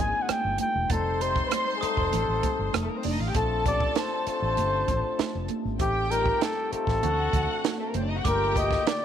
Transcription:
Already playing: tine electric piano G3 G#3 A#3 B3 C4 D4 D#4 F4, violin section G#4 G#5
0.00 fingered electric bass G#1, flugelhorn G#5
0.22 flugelhorn F#5
0.29 flugelhorn G5, muted fingered electric bass stroke, cross-stick, closed hi-hat, high conga
0.45 fingered electric bass G1
0.58 flugelhorn G5, closed hi-hat, high conga
0.75 fingered electric bass E1
0.90 fingered electric bass F1, tine electric piano G3 A3 C4 D#4, flugelhorn A4, violin section C5 C6, glockenspiel A6, kick, closed hi-hat, muted conga
1.21 tine electric piano G3 G#3 C4 D#4, flugelhorn C5, closed hi-hat
1.28 tine electric piano A3
1.36 kick, cross-stick
1.46 flugelhorn B4
1.51 flugelhorn C5, cross-stick, closed hi-hat, high conga
1.77 tine electric piano G3, flugelhorn G#4
1.81 tine electric piano A3 C4 D#4, flugelhorn A4, glockenspiel D#6, muted fingered electric bass stroke, closed hi-hat
1.97 fingered electric bass F1, kick
2.12 fingered electric bass A1, closed hi-hat, muted conga, low conga
2.28 fingered electric bass A1
2.43 kick, closed hi-hat, muted conga, low conga
2.59 fingered electric bass G1
2.73 fingered electric bass F1, cross-stick, closed hi-hat, high conga
2.82 violin section A3 A4
2.89 violin section A#3 A#4
2.97 violin section C4 C5
3.03 fingered electric bass F1, violin section D4 D5, open hi-hat, high conga
3.12 violin section D#4 D#5
3.20 fingered electric bass A1, violin section F4 F5
3.28 violin section G4 G5
3.34 fingered electric bass A#1, tine electric piano A3 C4 D4 F4, violin section A4 A5, flugelhorn A4, kick, closed hi-hat, muted conga
3.66 tine electric piano A3 C4 C#4 G4, flugelhorn D5, kick, closed hi-hat, muted conga
3.73 tine electric piano D4
3.80 kick
3.90 flugelhorn D5
3.96 flugelhorn C5, snare, closed hi-hat, high conga
4.27 tine electric piano A3 C4 D4 F4, flugelhorn C5, muted fingered electric bass stroke, closed hi-hat
4.42 fingered electric bass A1
4.57 fingered electric bass G1, closed hi-hat, muted conga
4.88 fingered electric bass A1, kick, closed hi-hat, muted conga, low conga
5.19 muted fingered electric bass stroke, snare, closed hi-hat, high conga
5.35 fingered electric bass F1
5.48 closed hi-hat, high conga
5.65 fingered electric bass G#1
5.79 fingered electric bass A1, tine electric piano A3 C4 D#4 G4, flugelhorn G4, violin section G4 G5, kick, closed hi-hat, muted conga
6.10 tine electric piano G3 C4 D#4 F4, flugelhorn A#4, closed hi-hat, muted conga
6.18 tine electric piano G4
6.26 kick
6.41 flugelhorn A4, snare, closed hi-hat, high conga
6.71 tine electric piano A3 C4 D#4 F4, flugelhorn A4, muted fingered electric bass stroke, closed hi-hat
6.87 fingered electric bass A1, kick, snare
7.03 fingered electric bass D2, tine electric piano A3 C4 D4 F#4, violin section F#4 F#5, closed hi-hat, muted conga, low conga
7.33 fingered electric bass D2, kick, closed hi-hat, muted conga, low conga
7.64 snare, closed hi-hat, high conga
7.79 violin section A3 A4
7.87 violin section A#3 A#4
7.94 fingered electric bass F#1, violin section C4 C5, closed hi-hat, high conga
8.02 violin section D4 D5
8.09 violin section D#4 D#5
8.17 violin section F#4 F#5
8.24 fingered electric bass G1, tine electric piano A3 A#3 D4 F4, violin section G4 G5, glockenspiel D6, kick, closed hi-hat, muted conga
8.28 flugelhorn A#4
8.55 tine electric piano D3 A3 A#3 F#4, flugelhorn D#5, kick, closed hi-hat, muted conga
8.63 tine electric piano G4
8.71 kick, snare
8.87 flugelhorn D5, snare, closed hi-hat, high conga

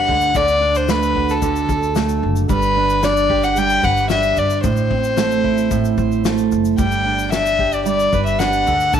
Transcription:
Already playing: steel-string acoustic guitar G3 D4 G4 B4, violin F#5
0.08 upright bass D2, steel-string acoustic guitar D3
0.21 shaker
0.35 steel-string acoustic guitar D3, violin D5, kick, shaker
0.48 shaker
0.62 steel-string acoustic guitar D4
0.75 violin C5, shaker
0.89 steel-string acoustic guitar A3, violin B4, snare, shaker
1.03 shaker
1.15 steel-string acoustic guitar F#4, kick
1.29 violin A4, snare, shaker
1.42 steel-string acoustic guitar D3, kick, shaker
1.56 shaker
1.69 upright bass D2, steel-string acoustic guitar A4, kick, shaker
1.83 shaker
1.95 steel-string acoustic guitar A3, snare, shaker
2.09 shaker
2.23 upright bass F#1
2.36 shaker
2.49 upright bass G1, steel-string acoustic guitar G3, violin B4, kick, shaker
2.62 shaker
2.77 steel-string acoustic guitar D4
2.90 shaker
3.03 steel-string acoustic guitar D4, violin D5, snare, shaker
3.17 shaker
3.30 steel-string acoustic guitar G4, kick
3.43 violin F#5, snare, shaker
3.56 steel-string acoustic guitar G3, violin G5, shaker
3.70 shaker
3.83 upright bass G1, steel-string acoustic guitar B4, violin F#5, kick, shaker
3.97 shaker
4.09 steel-string acoustic guitar D4, violin E5, snare, shaker
4.23 shaker
4.37 upright bass G1, violin D5, shaker
4.50 shaker
4.64 upright bass A1, steel-string acoustic guitar A2, violin C5, kick, shaker
4.77 shaker
4.91 steel-string acoustic guitar C4, kick
5.04 shaker
5.17 steel-string acoustic guitar A3, snare, shaker
5.31 shaker
5.44 steel-string acoustic guitar E4, kick
5.58 shaker
5.71 steel-string acoustic guitar A2, kick, shaker
5.85 shaker
5.98 upright bass A1, steel-string acoustic guitar C5, kick, shaker
6.12 shaker
6.25 steel-string acoustic guitar A3, snare, shaker
6.38 shaker
6.52 upright bass F#1, shaker
6.65 shaker
6.78 upright bass G1, steel-string acoustic guitar G3, violin G5, kick, shaker
6.91 shaker
7.06 steel-string acoustic guitar D4
7.19 shaker
7.32 steel-string acoustic guitar D4, violin E5, snare, shaker
7.46 shaker
7.59 steel-string acoustic guitar G4, kick
7.72 violin D5, shaker
7.86 steel-string acoustic guitar G3, violin D5, shaker
8.00 shaker
8.13 upright bass G1, steel-string acoustic guitar B4, kick, shaker
8.26 violin E5, shaker
8.39 steel-string acoustic guitar D4, violin F#5, snare, shaker
8.53 shaker
8.67 upright bass D2, steel-string acoustic guitar D3, shaker
8.80 shaker
8.93 steel-string acoustic guitar D3, violin A5, kick, shaker

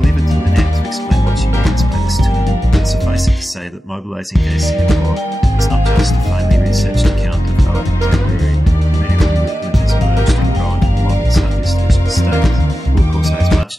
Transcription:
Already playing: string section D#3
0.02 picked electric bass D#2, string section G3 A#3 D4 G4 D5, kick, closed hi-hat, muted conga
0.18 closed hi-hat
0.30 vibraphone F5, closed hi-hat, muted conga
0.46 picked electric bass F2, closed hi-hat
0.57 picked electric bass D#2, kick, snare, clap, high conga
0.59 clap
0.73 closed hi-hat
0.84 vibraphone G5, closed hi-hat
1.00 closed hi-hat
1.11 picked electric bass G#1, string section C3 G3 C4 D#4 C5, vibraphone G#5, kick, closed hi-hat, low conga
1.27 horn section A#3 D#4 G4 A#4, closed hi-hat
1.37 picked electric bass G#1, closed hi-hat, muted conga
1.53 horn section A#3 D#4 G4 A#4, closed hi-hat
1.65 picked electric bass A#1, kick, snare, clap, high conga
1.67 clap
1.80 closed hi-hat, high conga
1.91 picked electric bass F1, vibraphone A#5, open hi-hat
2.07 closed hi-hat
2.19 picked electric bass G1, string section F3 A#3 D4 A#4, vibraphone G5, kick, closed hi-hat, muted conga
2.34 closed hi-hat
2.46 vibraphone F5, closed hi-hat, muted conga
2.62 picked electric bass A#1, closed hi-hat
2.73 picked electric bass G1, vibraphone D#5, kick, snare, clap, high conga
2.88 closed hi-hat
3.00 picked electric bass F1, string section D#3 C4 F4, closed hi-hat
3.16 closed hi-hat
3.27 kick, crash
4.35 picked electric bass D#2, string section D#3 G3 A#3 D#4 A#4 D5 G5, kick, crash, muted conga
4.50 closed hi-hat
4.63 vibraphone D5, closed hi-hat, muted conga
4.78 picked electric bass F2, closed hi-hat
4.89 picked electric bass D#2, kick, snare, clap, high conga
4.91 clap
5.04 closed hi-hat
5.16 vibraphone G5, closed hi-hat
5.31 closed hi-hat
5.43 picked electric bass G#1, string section C3 D#3 G#3 C4 G#4, kick, closed hi-hat, muted conga, low conga
5.59 horn section A#3 D#4 G4 A#4, closed hi-hat
5.70 picked electric bass G#1, vibraphone F5, closed hi-hat, muted conga
5.85 horn section A#3 D#4 G4 A#4, closed hi-hat
5.97 picked electric bass A#1, kick, snare, clap, high conga
6.00 clap
6.11 closed hi-hat, high conga
6.23 picked electric bass F1, vibraphone D#5, snare, open hi-hat
6.39 closed hi-hat
6.51 picked electric bass G1, string section F3 G3 D4 A#4, vibraphone D5, kick, closed hi-hat, muted conga
6.66 closed hi-hat
6.78 closed hi-hat, muted conga
6.94 picked electric bass A#1, closed hi-hat
7.05 kick, snare, clap, high conga
7.20 closed hi-hat
7.31 picked electric bass F1, string section D#3 F3 C4 D#4 F4 C5, closed hi-hat
7.47 closed hi-hat
7.58 kick, closed hi-hat, muted conga, low conga
7.73 horn section A#3 D#4 F4 A#4, closed hi-hat
7.85 picked electric bass F1, closed hi-hat, muted conga
8.00 horn section A#3 D#4 F4 A#4, closed hi-hat
8.13 picked electric bass G1, kick, snare, clap, high conga
8.14 clap
8.28 closed hi-hat, high conga
8.39 picked electric bass D2, snare, open hi-hat
8.54 closed hi-hat
8.66 picked electric bass D#2, string section A#3 D4 G4 D5, kick, closed hi-hat, muted conga
8.81 closed hi-hat
8.94 closed hi-hat, muted conga
9.09 picked electric bass F2, closed hi-hat
9.20 picked electric bass D#2, vibraphone D5, kick, snare, clap, high conga
9.22 clap
9.35 closed hi-hat
9.47 vibraphone D#5, closed hi-hat
9.62 closed hi-hat
9.73 picked electric bass G#1, string section C3 G#3 A#3 C4 A#4 D#5, kick, closed hi-hat, muted conga, low conga
9.89 horn section A#3 D#4 G4 A#4, closed hi-hat
10.01 picked electric bass G#1, vibraphone F5, closed hi-hat, muted conga
10.16 horn section A#3 D#4 G4 A#4, closed hi-hat
10.27 picked electric bass A#1, kick, snare, clap, high conga
10.30 clap
10.42 closed hi-hat, high conga
10.54 picked electric bass F1, vibraphone G5, open hi-hat
10.70 closed hi-hat
10.82 picked electric bass G1, string section F3 G3 D4 A#4 F5, vibraphone F5, kick, closed hi-hat, muted conga
10.97 closed hi-hat
11.09 vibraphone D5, closed hi-hat, muted conga
11.24 picked electric bass A#1, closed hi-hat
11.35 picked electric bass G1, kick, snare, clap, high conga
11.38 clap
11.51 closed hi-hat
11.63 picked electric bass F1, string section D#3 C4 F4 A#4 F5, closed hi-hat
11.78 closed hi-hat
11.89 kick, closed hi-hat, low conga
12.05 horn section A#3 D#4 F4 A#4, closed hi-hat
12.16 picked electric bass F2, clap, closed hi-hat, muted conga
12.32 picked electric bass D#2, horn section A#3 D#4 F4 A#4, closed hi-hat
12.43 picked electric bass A#1, kick, snare, clap, high conga
12.46 clap
12.58 picked electric bass D2, closed hi-hat, high conga
12.69 open hi-hat
12.85 picked electric bass C2, closed hi-hat
12.97 picked electric bass D#2, string section D#4 G4 G5 D6, kick, closed hi-hat, muted conga
13.12 closed hi-hat
13.24 vibraphone D#5, closed hi-hat, muted conga
13.40 picked electric bass F2, closed hi-hat
13.51 picked electric bass D#2, kick, snare, clap, high conga

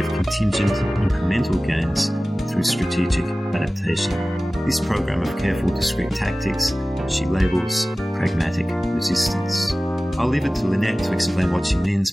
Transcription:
Already playing: tonewheel organ D#2 G#3 D#4 F4 G4 C5
0.09 ride
0.24 tonewheel organ A#1, hollow-body jazz guitar D#5, kick, ride
0.52 tonewheel organ A#1 G#3 D4 F4 G4 A#4, hollow-body jazz guitar C#5, ride
0.67 tonewheel organ C2, hollow-body jazz guitar D5, hi-hat pedal, mid tom
0.81 mid tom
0.96 tonewheel organ A#4, mid tom
1.10 tonewheel organ D#2 G#3 A#3 D#4, kick, crash
1.39 ride
1.53 tonewheel organ C#2 C4, kick, hi-hat pedal, ride
1.82 tonewheel organ G#3 A#3 C#4, ride
1.96 tonewheel organ G#2, hollow-body jazz guitar D#3 A#3 C#4 G#4, kick, ride
2.24 ride
2.39 tonewheel organ A#2 D#4, kick, hi-hat pedal, ride
2.61 tonewheel organ E4
2.67 hollow-body jazz guitar D3 G#3 C4 F4, tonewheel organ F4, ride
2.81 tonewheel organ F2 C4 F4 G#4, kick, ride
3.10 tonewheel organ C4 F4 G#4, kick, ride
3.25 tonewheel organ G#2, hi-hat pedal
3.53 hollow-body jazz guitar G3 B3 F4 G#4, ride
3.67 tonewheel organ G2, kick, ride
3.87 tonewheel organ A#4
3.96 tonewheel organ D4 F4 B4, ride
4.10 tonewheel organ F2, hollow-body jazz guitar G3 B3 F4 G#4, kick, hi-hat pedal, ride
4.39 ride
4.53 tonewheel organ D#2 G3 A#3 D#4, kick, ride
4.82 snare, ride
4.96 tonewheel organ C#2 C4, kick, hi-hat pedal, ride
5.24 tonewheel organ C#2 G3 A#3 C#4, hollow-body jazz guitar G3 A#3 D#4, snare, ride
5.39 tonewheel organ C2, kick, ride
5.68 tonewheel organ D#4, ride
5.82 tonewheel organ A#1 C5, kick, hi-hat pedal, ride
6.11 tonewheel organ A#4, snare, ride
6.25 tonewheel organ A1 C4 D4 A4, kick, ride
6.54 tonewheel organ A4, ride
6.68 tonewheel organ C2 G3 C4 E4, kick, hi-hat pedal, ride
6.97 hollow-body jazz guitar D3 A#3 C4 F#4, ride
7.11 tonewheel organ D2, kick, ride
7.40 tonewheel organ D2 F#4 A4 C5, kick, ride
7.55 tonewheel organ A2, hi-hat pedal
7.83 ride
7.97 tonewheel organ G2 A#3 D4 G4, kick, ride
8.26 snare, ride
8.40 tonewheel organ F2 D4, kick, hi-hat pedal, ride
8.69 tonewheel organ A#3 D4 F4, ride
8.83 tonewheel organ A#2, kick, ride
8.98 tonewheel organ G2
9.11 tonewheel organ F2 F4 A#4 D5, ride
9.26 tonewheel organ G2, hollow-body jazz guitar F3 A#3 D4, kick, hi-hat pedal, ride
9.55 ride
9.69 tonewheel organ F2 C4 D#4 G4, kick, ride
9.98 ride
10.12 tonewheel organ D#2 D#4, kick, hi-hat pedal, ride
10.41 tonewheel organ G#3 D4 F4, ride
10.56 tonewheel organ A#2, kick, ride
10.84 tonewheel organ D4 F4 A#4, ride
10.99 tonewheel organ F2, hollow-body jazz guitar G#3 B3 D4, kick, hi-hat pedal, ride
11.27 snare, ride
11.41 tonewheel organ D#2 G#3 A#3 D#4, kick, ride
11.70 tonewheel organ D#2, kick, ride

